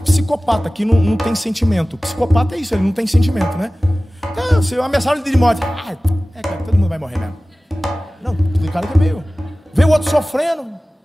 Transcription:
0.08 djembe bass
0.52 djembe slap, djembe tone
0.79 djembe slap
0.92 djembe bass
1.07 djembe tone
1.20 djembe slap
1.35 djembe slap
1.47 djembe slap
1.62 djembe slap, djembe tone, djembe bass
1.75 djembe slap
2.03 djembe slap
2.18 djembe slap, djembe tone
2.30 djembe bass
2.73 djembe slap, djembe tone
3.01 djembe slap
3.14 djembe bass
3.29 djembe tone
3.41 djembe slap
3.68 djembe slap
3.83 djembe slap, djembe tone, djembe bass
3.95 djembe slap
4.23 djembe slap
4.38 djembe slap, djembe tone
4.51 djembe bass
4.93 djembe slap, djembe tone
5.21 djembe slap
5.34 djembe bass
5.49 djembe tone
5.62 djembe slap
5.77 djembe slap
6.05 djembe slap, djembe tone, djembe bass
6.17 djembe slap
6.44 djembe slap
6.60 djembe slap, djembe tone
6.72 djembe slap, djembe bass
7.15 djembe slap, djembe tone
7.28 djembe slap
7.71 djembe tone
7.84 djembe slap
8.27 djembe bass
8.39 djembe bass
8.55 djembe bass
8.67 djembe slap
8.83 djembe slap
8.95 djembe bass
9.38 djembe tone
9.66 djembe slap
9.78 djembe bass
9.93 djembe tone
10.07 djembe slap
10.21 djembe slap
10.34 djembe slap

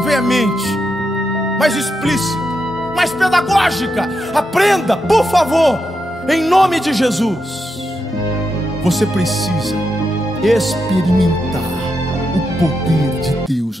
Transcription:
Already playing: C2 C3 G3 G4 E5 C6 E6
0.17 E5
0.28 G3
0.40 G4
0.63 G2 C4 A#5
0.88 G3
0.99 G3
1.12 E5
1.35 G4 E5
1.60 E5
1.70 G3 G5
1.84 G4
2.05 A1 A2 A4 B5
2.30 B3
2.41 B3
2.54 E5
2.77 B4 E5
3.01 E5
3.12 B3
3.25 A4
3.48 E2 E3 A5
3.75 B3
3.87 B3
4.00 E5
4.24 B4 E5
4.49 E5
4.65 B3
4.75 A4
5.02 F2 G#4 F5 F6
5.30 C4
5.44 C4
5.56 F5
5.82 C5 F5
6.09 F5
6.22 C4
6.35 G#4
6.61 C3
6.86 C4
7.00 C4
7.11 F5
7.37 C5 F5
7.61 F5
7.76 C4 F5
7.87 G#4
7.95 G#2
7.99 C4
8.04 D#4
8.08 C5
8.12 G#1 G#2 D#4 G#4 C5 D#5
8.33 C4 C5
8.51 D#3 C#4 D#4 G#4
8.71 C4 C5
8.89 G#1 G#2 C4 D#4 G#4 D#5 G#5
9.11 C4 C5
9.27 D#4 G#4 D#5
9.46 C4 C5
9.64 G#1 G#2 D#4 G#4 C5 G#5
9.83 C4 C5
10.00 D#3 D#4 G#4 D#5
10.19 C4 C5
10.36 G#1 G#2 C4 C#4 D#4 G#4 A#5
10.54 C4 C5
10.71 D#4 G#4 C5 D#5
10.90 F2 C4 C5
10.94 A3
10.99 F4
11.03 F1 F2 A4 C5 A5
11.09 F2 A3 A4
11.29 C4 C5
11.42 C3 A3 A#3 A4
11.63 C4 C5
11.77 F1 F2 A3 C4 A4 C5
11.98 C4 C5
12.12 C#4 F5
12.17 A3 A4
12.34 C4 C5
12.48 F1 F2 A3 A4 C5 G5
12.68 C4 C5
12.82 C3 A3 A4
12.86 A4
13.03 C4 C5
13.18 F1 F2 A3 C4 A4 F5
13.38 C4 C5

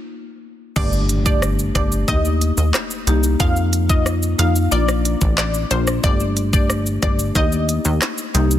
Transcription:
0.76 G1 A3 D4 G4 D5, kick, crash, impact, shaker
0.93 shaker
1.09 closed hi-hat, shaker
1.26 A3 D4 G4 D5, kick, shaker
1.42 cross-stick, shaker
1.59 shaker
1.75 G1 A3 D4 G4 D5, kick, cross-stick, closed hi-hat, shaker
1.92 shaker
2.08 D#2 A#3 D#4 G4 D#5, kick, shaker
2.25 shaker
2.41 closed hi-hat, shaker
2.58 D#2, shaker
2.74 cross-stick, clap, shaker
2.91 shaker
3.07 C2 A#3 D#4 G4, closed hi-hat, shaker
3.23 shaker
3.40 F2 A#3 D#4 F4 F5, kick, shaker
3.56 shaker
3.73 closed hi-hat, shaker
3.89 A#3 D#4 F4 D#5, kick, shaker
4.06 cross-stick, shaker
4.23 shaker
4.39 F2 A#3 D#4 F4 F5, closed hi-hat, shaker
4.56 shaker
4.72 A#1 A#3 D4 F4 D5, shaker
4.89 cross-stick, shaker
5.05 closed hi-hat, shaker
5.21 A1, kick, shaker
5.38 D5, cross-stick, clap, shaker
5.54 shaker
5.71 A#1 A#3 D4 F4 C5, closed hi-hat, shaker
5.87 cross-stick, shaker
6.04 G1 A3 D4 G4 D5, kick, shaker
6.20 shaker
6.37 closed hi-hat, shaker
6.53 A3 D4 G4 D5, kick, shaker
6.70 cross-stick, shaker
6.86 shaker
7.02 G1 A3 D4 G4 D5, kick, cross-stick, closed hi-hat, shaker
7.19 shaker
7.35 D#2 A#3 D#4 G4 D#5, kick, shaker
7.52 shaker
7.69 closed hi-hat, shaker
7.85 D#2, shaker
8.02 cross-stick, clap, shaker
8.18 shaker
8.34 C2 A#3 D#4 G4, closed hi-hat, shaker
8.51 shaker

